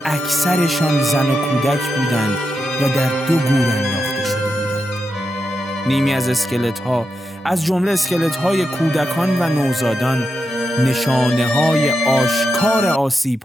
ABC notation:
X:1
M:3/4
L:1/16
Q:1/4=70
K:Cm
V:1 name="Violin"
f'4 e'2 d'2 g'2 f'2 | e'2 f'2 g'2 a'2 f'3 e' | c'4 =b6 z2 | e'2 f'2 g'2 a'2 g'4 |
g'2 a'2 b'2 c''2 g'2 f'2 |]
V:2 name="Violin"
G12- | G8 c4 | d8- d3 z | e12 |
d12 |]
V:3 name="Viola"
d8 =B4 | c4 c8 | =B8- B2 z2 | e4 d4 c2 B2- |
B4 d8 |]
V:4 name="Cello" clef=bass
D,12 | C,8 A,,4 | G,,8- G,,3 z | C,12 |
B,,12 |]